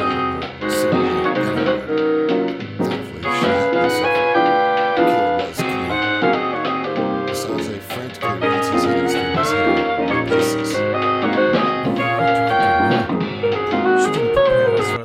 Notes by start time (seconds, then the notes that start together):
0.00 C4 F#4 G#4 D#5
0.10 C2, ride
0.41 cross-stick, hi-hat pedal, ride
0.61 G#3 D#4 F#4 C5, ride
0.72 D#2, ride
0.92 F#3 A#3 C4 D#4 F#4 G#4 D#5, kick, crash
1.04 hi-hat pedal
1.24 A#3 D#4 F#4 C#5, ride
1.34 C2 G#3 D#4 F#4 C5, ride
1.45 snare
1.55 F#3 C4 D#4 A#4, snare
1.66 G#3 D#4 F#4 C5, cross-stick, hi-hat pedal, ride
1.88 F#3 C#4 D#4 A#4
1.97 D#2, ride
2.28 F#3 A#3 C#4 D#4 F4, hi-hat pedal, ride
2.48 muted upright bass stroke, ride
2.59 G#1, ride
2.79 F#3 A#3 C4 D#4 G#4
2.91 cross-stick, hi-hat pedal, ride
3.21 C#2 B3 F4 G#4 C#5, ride
3.41 C#4 G#4 B4 F5, snare, ride
3.53 hi-hat pedal
3.72 F3 B3 C#4 D#4 G#4 B4 F5, muted upright bass stroke, ride
3.83 G#1 D#4 G#4 B4 F#5, ride
4.04 F4 B4 C#5 G#5
4.15 cross-stick, hi-hat pedal, ride
4.35 F3 B3 D4 E4 F4 G#4 B4 D5 G5
4.45 D2, ride
4.77 hi-hat pedal, ride
4.96 D#2 F3 B3 D4 E4 G#4 B4 F5, ride
5.08 F2
5.39 cross-stick, hi-hat pedal, ride
5.58 C4 F#4 G#4 D#5, kick, crash
5.69 G#2
5.90 D#4 G#4 C5 F#5
6.02 hi-hat pedal, ride
6.21 F#3 A#3 C4 C#4 D#4 F#4 G#4 A#4 F5, muted upright bass stroke, ride
6.33 D#2 C4 F#4 G#4 D#5, ride
6.53 A#3 D#4 F#4 C#5
6.64 C4 F#4 G#4 D#5, cross-stick, hi-hat pedal, ride
6.84 A#3 D#4 G4 C5, ride
6.95 C2 G3 A#3 C4 D#4 G4, ride
7.27 hi-hat pedal, ride
7.48 F3 A3 C#4 D#4 G#4
7.58 F2, ride
7.90 cross-stick, hi-hat pedal, ride
8.09 F2, ride
8.20 A#1 A#3 F4 G#4 C#5, ride
8.41 C#4 G#4 A#4 D#5
8.52 hi-hat pedal, ride
8.71 F3 A#3 C4 C#4 F4 G#4 D#5, muted upright bass stroke, ride
8.82 F1 C#4 G#4 A#4 F5, ride
9.05 C#4 G#4 A#4 F#5
9.15 cross-stick, hi-hat pedal, ride
9.34 D#4 A#4 C#5 F5, kick, crash
9.45 D#2
9.66 F3 A#3 C#4 D#4 G4
9.77 hi-hat pedal, ride
9.97 F3 A#3 C#4 D#4 F4 G4 A#4 D#5
10.08 A#1 A#3 D#4 G4 C#5, ride
10.27 G3 C#4 D#4 A#4, ride
10.39 cross-stick, hi-hat pedal, ride
10.58 ride
10.70 G#1 G#3 D#4 F#4 C5, ride
10.94 C4 F#4 G#4 D#5
11.02 hi-hat pedal, ride
11.22 G#3 A#3 C4 D#4 F#4 C#5, ride
11.33 D#2 G#3 D#4 F#4 C5, ride
11.53 C4 F#4 G#4 D#5, snare, ride
11.65 hi-hat pedal
11.74 C2
11.84 A1 G#3 A#3 C4 C#4 F4, kick, ride
11.96 A#1 A#3 F4 G#4 C#5, ride
12.18 C#4 G#4 A#4 F5
12.27 hi-hat pedal, ride
12.47 F4 A#4 C#5 G5, muted upright bass stroke, ride
12.59 D#2, snare
12.79 G3 A#3 C#4 D#4 F4
12.90 snare, hi-hat pedal
13.09 G#3 A#3 C4 D#4 G#4, muted upright bass stroke, floor tom
13.20 G#2 D#3 G#3 C4 F#4, kick, crash
13.43 A#4
13.52 F#2 G#4, hi-hat pedal, ride
13.71 G#3 A#3 C4 D#4 F4 F#4, ride
13.84 F2 F#4
14.05 G#4
14.14 D#2 A#4, hi-hat pedal, ride
14.36 C#5
14.45 C2 C5, ride
14.67 A#4
14.77 G#1 G#4, hi-hat pedal, ride
14.87 snare